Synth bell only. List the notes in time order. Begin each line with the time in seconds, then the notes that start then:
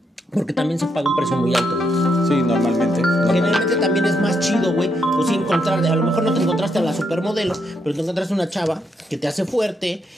1.06 C6
1.56 E6
3.04 F6
3.54 G6
5.03 C6
5.52 E6
7.01 F6
7.51 E6
8.00 D6
8.25 C6